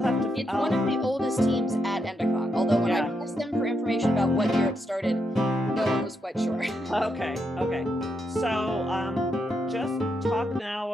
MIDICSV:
0, 0, Header, 1, 3, 480
1, 0, Start_track
1, 0, Key_signature, -1, "major"
1, 0, Tempo, 332226
1, 51, Time_signature, 4, 2, 24, 8
1, 15318, End_track
2, 0, Start_track
2, 0, Title_t, "Nylon-string guitar"
2, 0, Program_c, 0, 24
2, 43, Note_on_c, 0, 48, 72
2, 51, Note_on_c, 0, 55, 80
2, 59, Note_on_c, 0, 60, 73
2, 68, Note_on_c, 0, 64, 79
2, 75, Note_on_c, 0, 67, 72
2, 260, Note_off_c, 0, 67, 0
2, 277, Note_off_c, 0, 48, 0
2, 277, Note_on_c, 0, 67, 51
2, 279, Note_off_c, 0, 64, 0
2, 281, Note_off_c, 0, 55, 0
2, 285, Note_off_c, 0, 60, 0
2, 296, Note_on_c, 0, 64, 47
2, 308, Note_on_c, 0, 60, 42
2, 514, Note_off_c, 0, 67, 0
2, 519, Note_off_c, 0, 60, 0
2, 524, Note_off_c, 0, 64, 0
2, 762, Note_on_c, 0, 67, 52
2, 778, Note_on_c, 0, 64, 47
2, 796, Note_on_c, 0, 60, 43
2, 997, Note_off_c, 0, 67, 0
2, 1005, Note_off_c, 0, 64, 0
2, 1006, Note_off_c, 0, 60, 0
2, 1006, Note_on_c, 0, 48, 75
2, 1017, Note_on_c, 0, 55, 89
2, 1024, Note_on_c, 0, 60, 80
2, 1034, Note_on_c, 0, 64, 83
2, 1041, Note_on_c, 0, 67, 75
2, 1232, Note_off_c, 0, 67, 0
2, 1240, Note_off_c, 0, 48, 0
2, 1245, Note_off_c, 0, 55, 0
2, 1248, Note_off_c, 0, 60, 0
2, 1249, Note_off_c, 0, 64, 0
2, 1249, Note_on_c, 0, 67, 57
2, 1267, Note_on_c, 0, 64, 43
2, 1281, Note_on_c, 0, 60, 43
2, 1480, Note_off_c, 0, 60, 0
2, 1481, Note_off_c, 0, 67, 0
2, 1482, Note_off_c, 0, 64, 0
2, 1724, Note_on_c, 0, 67, 56
2, 1742, Note_on_c, 0, 64, 42
2, 1756, Note_on_c, 0, 60, 41
2, 1959, Note_off_c, 0, 67, 0
2, 1968, Note_off_c, 0, 64, 0
2, 1975, Note_off_c, 0, 60, 0
2, 1976, Note_on_c, 0, 41, 72
2, 1985, Note_on_c, 0, 48, 77
2, 1988, Note_on_c, 0, 53, 70
2, 1995, Note_on_c, 0, 57, 78
2, 2003, Note_on_c, 0, 60, 77
2, 2008, Note_on_c, 0, 65, 76
2, 2194, Note_off_c, 0, 65, 0
2, 2205, Note_off_c, 0, 41, 0
2, 2209, Note_off_c, 0, 60, 0
2, 2210, Note_off_c, 0, 48, 0
2, 2211, Note_off_c, 0, 53, 0
2, 2211, Note_on_c, 0, 65, 51
2, 2215, Note_off_c, 0, 57, 0
2, 2226, Note_on_c, 0, 60, 52
2, 2234, Note_on_c, 0, 57, 45
2, 2243, Note_on_c, 0, 53, 41
2, 2430, Note_off_c, 0, 53, 0
2, 2441, Note_off_c, 0, 57, 0
2, 2443, Note_off_c, 0, 65, 0
2, 2447, Note_on_c, 0, 53, 49
2, 2451, Note_off_c, 0, 60, 0
2, 2459, Note_on_c, 0, 57, 45
2, 2472, Note_on_c, 0, 60, 49
2, 2481, Note_on_c, 0, 65, 51
2, 2922, Note_off_c, 0, 53, 0
2, 2927, Note_off_c, 0, 57, 0
2, 2934, Note_off_c, 0, 60, 0
2, 2935, Note_off_c, 0, 65, 0
2, 3177, Note_on_c, 0, 65, 50
2, 3190, Note_on_c, 0, 60, 50
2, 3202, Note_on_c, 0, 57, 53
2, 3211, Note_on_c, 0, 53, 43
2, 3638, Note_off_c, 0, 65, 0
2, 3648, Note_off_c, 0, 60, 0
2, 3655, Note_on_c, 0, 65, 54
2, 3659, Note_off_c, 0, 57, 0
2, 3664, Note_off_c, 0, 53, 0
2, 3666, Note_on_c, 0, 60, 49
2, 3677, Note_on_c, 0, 57, 46
2, 3688, Note_on_c, 0, 53, 43
2, 3886, Note_off_c, 0, 65, 0
2, 3890, Note_off_c, 0, 53, 0
2, 3891, Note_off_c, 0, 60, 0
2, 3897, Note_off_c, 0, 57, 0
2, 3897, Note_on_c, 0, 46, 81
2, 3907, Note_on_c, 0, 53, 77
2, 3916, Note_on_c, 0, 58, 83
2, 3923, Note_on_c, 0, 62, 86
2, 3928, Note_on_c, 0, 65, 76
2, 4121, Note_off_c, 0, 65, 0
2, 4128, Note_off_c, 0, 46, 0
2, 4132, Note_off_c, 0, 53, 0
2, 4137, Note_off_c, 0, 58, 0
2, 4138, Note_on_c, 0, 65, 51
2, 4141, Note_off_c, 0, 62, 0
2, 4158, Note_on_c, 0, 62, 45
2, 4173, Note_on_c, 0, 58, 42
2, 4368, Note_off_c, 0, 65, 0
2, 4373, Note_off_c, 0, 58, 0
2, 4378, Note_off_c, 0, 62, 0
2, 4381, Note_on_c, 0, 53, 48
2, 4391, Note_on_c, 0, 58, 50
2, 4403, Note_on_c, 0, 62, 58
2, 4412, Note_on_c, 0, 65, 51
2, 4847, Note_off_c, 0, 53, 0
2, 4850, Note_off_c, 0, 58, 0
2, 4855, Note_off_c, 0, 62, 0
2, 4861, Note_off_c, 0, 65, 0
2, 5093, Note_on_c, 0, 65, 54
2, 5111, Note_on_c, 0, 62, 55
2, 5124, Note_on_c, 0, 58, 45
2, 5556, Note_off_c, 0, 65, 0
2, 5570, Note_off_c, 0, 62, 0
2, 5574, Note_on_c, 0, 65, 50
2, 5582, Note_off_c, 0, 58, 0
2, 5588, Note_on_c, 0, 62, 42
2, 5606, Note_on_c, 0, 58, 43
2, 5807, Note_off_c, 0, 65, 0
2, 5813, Note_on_c, 0, 41, 82
2, 5814, Note_off_c, 0, 62, 0
2, 5821, Note_on_c, 0, 48, 86
2, 5823, Note_off_c, 0, 58, 0
2, 5828, Note_on_c, 0, 53, 81
2, 5834, Note_on_c, 0, 57, 81
2, 5841, Note_on_c, 0, 60, 78
2, 5843, Note_on_c, 0, 65, 85
2, 6272, Note_off_c, 0, 65, 0
2, 6286, Note_off_c, 0, 60, 0
2, 6287, Note_off_c, 0, 41, 0
2, 6289, Note_on_c, 0, 65, 44
2, 6291, Note_off_c, 0, 48, 0
2, 6295, Note_off_c, 0, 53, 0
2, 6297, Note_off_c, 0, 57, 0
2, 6304, Note_on_c, 0, 60, 49
2, 6316, Note_on_c, 0, 57, 45
2, 6324, Note_on_c, 0, 53, 38
2, 6334, Note_off_c, 0, 60, 0
2, 6340, Note_off_c, 0, 65, 0
2, 6342, Note_on_c, 0, 48, 48
2, 6345, Note_off_c, 0, 57, 0
2, 6352, Note_on_c, 0, 60, 59
2, 6353, Note_off_c, 0, 53, 0
2, 6358, Note_on_c, 0, 65, 53
2, 6389, Note_off_c, 0, 48, 0
2, 6401, Note_off_c, 0, 60, 0
2, 6406, Note_off_c, 0, 65, 0
2, 6407, Note_on_c, 0, 48, 66
2, 6411, Note_on_c, 0, 53, 60
2, 6418, Note_on_c, 0, 57, 68
2, 6419, Note_on_c, 0, 60, 67
2, 6423, Note_on_c, 0, 65, 69
2, 6454, Note_off_c, 0, 48, 0
2, 6459, Note_off_c, 0, 53, 0
2, 6463, Note_off_c, 0, 57, 0
2, 6467, Note_off_c, 0, 60, 0
2, 6471, Note_off_c, 0, 65, 0
2, 6471, Note_on_c, 0, 48, 70
2, 6477, Note_on_c, 0, 53, 73
2, 6481, Note_on_c, 0, 57, 73
2, 6484, Note_on_c, 0, 60, 73
2, 6488, Note_on_c, 0, 65, 84
2, 6521, Note_off_c, 0, 48, 0
2, 6525, Note_off_c, 0, 53, 0
2, 6530, Note_off_c, 0, 57, 0
2, 6533, Note_off_c, 0, 60, 0
2, 6534, Note_off_c, 0, 65, 0
2, 6535, Note_on_c, 0, 41, 84
2, 6538, Note_on_c, 0, 48, 82
2, 6543, Note_on_c, 0, 53, 77
2, 6548, Note_on_c, 0, 57, 80
2, 6550, Note_on_c, 0, 60, 78
2, 6551, Note_on_c, 0, 65, 87
2, 6757, Note_off_c, 0, 41, 0
2, 6760, Note_off_c, 0, 48, 0
2, 6767, Note_off_c, 0, 53, 0
2, 6769, Note_off_c, 0, 57, 0
2, 6772, Note_off_c, 0, 60, 0
2, 6776, Note_off_c, 0, 65, 0
2, 7254, Note_on_c, 0, 53, 52
2, 7267, Note_on_c, 0, 57, 53
2, 7276, Note_on_c, 0, 60, 57
2, 7285, Note_on_c, 0, 65, 55
2, 7728, Note_off_c, 0, 53, 0
2, 7733, Note_on_c, 0, 48, 76
2, 7735, Note_off_c, 0, 57, 0
2, 7735, Note_off_c, 0, 60, 0
2, 7743, Note_on_c, 0, 55, 80
2, 7744, Note_off_c, 0, 65, 0
2, 7752, Note_on_c, 0, 60, 73
2, 7761, Note_on_c, 0, 64, 77
2, 7767, Note_on_c, 0, 67, 84
2, 8193, Note_off_c, 0, 67, 0
2, 8207, Note_off_c, 0, 48, 0
2, 8210, Note_on_c, 0, 67, 44
2, 8212, Note_off_c, 0, 64, 0
2, 8213, Note_off_c, 0, 55, 0
2, 8217, Note_off_c, 0, 60, 0
2, 8230, Note_on_c, 0, 64, 46
2, 8245, Note_on_c, 0, 60, 35
2, 8311, Note_off_c, 0, 60, 0
2, 8320, Note_off_c, 0, 64, 0
2, 8321, Note_on_c, 0, 55, 44
2, 8324, Note_off_c, 0, 67, 0
2, 8329, Note_on_c, 0, 60, 50
2, 8337, Note_on_c, 0, 64, 53
2, 8341, Note_on_c, 0, 67, 58
2, 8371, Note_off_c, 0, 55, 0
2, 8378, Note_off_c, 0, 60, 0
2, 8383, Note_off_c, 0, 64, 0
2, 8389, Note_on_c, 0, 55, 53
2, 8390, Note_off_c, 0, 67, 0
2, 8395, Note_on_c, 0, 60, 63
2, 8401, Note_on_c, 0, 64, 65
2, 8407, Note_on_c, 0, 67, 74
2, 8441, Note_off_c, 0, 55, 0
2, 8449, Note_off_c, 0, 60, 0
2, 8450, Note_off_c, 0, 64, 0
2, 8453, Note_off_c, 0, 67, 0
2, 8453, Note_on_c, 0, 48, 69
2, 8458, Note_on_c, 0, 55, 77
2, 8466, Note_on_c, 0, 60, 77
2, 8468, Note_on_c, 0, 64, 82
2, 8470, Note_on_c, 0, 67, 96
2, 8676, Note_off_c, 0, 48, 0
2, 8685, Note_off_c, 0, 60, 0
2, 8690, Note_off_c, 0, 55, 0
2, 8695, Note_off_c, 0, 64, 0
2, 8696, Note_off_c, 0, 67, 0
2, 9169, Note_on_c, 0, 53, 54
2, 9179, Note_on_c, 0, 57, 52
2, 9192, Note_on_c, 0, 60, 54
2, 9203, Note_on_c, 0, 65, 60
2, 9400, Note_off_c, 0, 65, 0
2, 9418, Note_on_c, 0, 65, 67
2, 9645, Note_off_c, 0, 53, 0
2, 9651, Note_off_c, 0, 57, 0
2, 9651, Note_off_c, 0, 65, 0
2, 9651, Note_on_c, 0, 67, 75
2, 9657, Note_off_c, 0, 60, 0
2, 9660, Note_on_c, 0, 41, 63
2, 9902, Note_off_c, 0, 67, 0
2, 9902, Note_on_c, 0, 65, 70
2, 10155, Note_on_c, 0, 60, 35
2, 10380, Note_off_c, 0, 65, 0
2, 10386, Note_on_c, 0, 67, 68
2, 10622, Note_on_c, 0, 48, 55
2, 10635, Note_off_c, 0, 67, 0
2, 10635, Note_on_c, 0, 69, 80
2, 10987, Note_off_c, 0, 69, 0
2, 10993, Note_on_c, 0, 70, 83
2, 11103, Note_off_c, 0, 60, 0
2, 11108, Note_on_c, 0, 60, 37
2, 11343, Note_off_c, 0, 70, 0
2, 11349, Note_on_c, 0, 69, 71
2, 11552, Note_off_c, 0, 48, 0
2, 11553, Note_off_c, 0, 41, 0
2, 11571, Note_on_c, 0, 41, 61
2, 11594, Note_off_c, 0, 69, 0
2, 11594, Note_on_c, 0, 67, 78
2, 11827, Note_off_c, 0, 67, 0
2, 11827, Note_on_c, 0, 65, 68
2, 12063, Note_off_c, 0, 65, 0
2, 12072, Note_on_c, 0, 69, 76
2, 12296, Note_off_c, 0, 69, 0
2, 12301, Note_on_c, 0, 67, 78
2, 12527, Note_off_c, 0, 67, 0
2, 12528, Note_on_c, 0, 48, 57
2, 12533, Note_on_c, 0, 65, 75
2, 13223, Note_off_c, 0, 65, 0
2, 13240, Note_on_c, 0, 65, 78
2, 13464, Note_off_c, 0, 48, 0
2, 13472, Note_off_c, 0, 65, 0
2, 13478, Note_on_c, 0, 67, 90
2, 13486, Note_on_c, 0, 48, 65
2, 13492, Note_off_c, 0, 41, 0
2, 13723, Note_off_c, 0, 67, 0
2, 13729, Note_on_c, 0, 65, 82
2, 13976, Note_off_c, 0, 60, 0
2, 13982, Note_on_c, 0, 60, 37
2, 14199, Note_off_c, 0, 65, 0
2, 14205, Note_on_c, 0, 67, 73
2, 14447, Note_off_c, 0, 67, 0
2, 14448, Note_on_c, 0, 43, 54
2, 14449, Note_off_c, 0, 48, 0
2, 14452, Note_on_c, 0, 69, 85
2, 14802, Note_off_c, 0, 69, 0
2, 14808, Note_on_c, 0, 70, 85
2, 14927, Note_off_c, 0, 60, 0
2, 14932, Note_on_c, 0, 60, 40
2, 15173, Note_off_c, 0, 60, 0
2, 15178, Note_on_c, 0, 60, 43
2, 15240, Note_off_c, 0, 70, 0
2, 15246, Note_on_c, 0, 67, 74
2, 15318, Note_off_c, 0, 43, 0
2, 15318, Note_off_c, 0, 60, 0
2, 15318, Note_off_c, 0, 67, 0
2, 15318, End_track
3, 0, Start_track
3, 0, Title_t, "Muted nylon-string guitar strokes"
3, 529, Note_on_c, 9, 29, 59
3, 673, Note_off_c, 9, 29, 0
3, 1488, Note_on_c, 9, 29, 57
3, 1633, Note_off_c, 9, 29, 0
3, 2937, Note_on_c, 9, 29, 66
3, 3081, Note_off_c, 9, 29, 0
3, 4860, Note_on_c, 9, 29, 70
3, 5005, Note_off_c, 9, 29, 0
3, 6774, Note_on_c, 9, 29, 66
3, 6919, Note_off_c, 9, 29, 0
3, 8691, Note_on_c, 9, 29, 55
3, 8836, Note_off_c, 9, 29, 0
3, 15318, End_track
0, 0, End_of_file